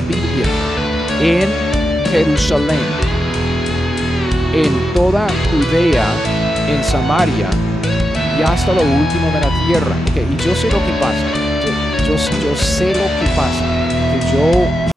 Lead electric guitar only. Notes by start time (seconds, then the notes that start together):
0.13 G#4
0.45 A4
0.77 B4
1.10 C#5
1.73 D5
2.05 C#5
2.36 B4
3.00 G#4
4.24 F#4
5.29 G#4
5.62 B4
5.94 C#5
6.26 E5
6.91 F#5
7.84 C#5
8.16 E5
8.48 F#5
8.82 G#5
9.43 B5
10.40 B4
10.70 C#5
11.28 C#5
11.33 D5
11.93 C#5
12.26 B4
12.59 C#5
12.90 D5
13.22 E5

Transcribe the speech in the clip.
Biblia, en Jerusalén, en toda Judea, en Samaria y hasta lo último de la tierra. Ok, y yo sé lo que pasa. Yo, yo, yo sé lo que pasa. Ok, yo